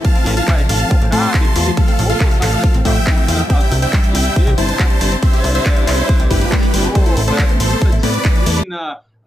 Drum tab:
HH |xxoxxxoxxxoxxxox|xxoxxxoxxxoxxxox|xxoxxxo-xxoxxxox|xxoxxxoxxxoxxxox|
CP |----x-------x---|----x-x-----x---|----x-------x---|----x-x-----x---|
BD |o---o---o---o---|o---o---o-o-o---|o---o---o---o---|o---o---o-o-o---|

HH |xxoxxxoxxxoxxxox|
CP |----x-------x---|
BD |o---o---o---o---|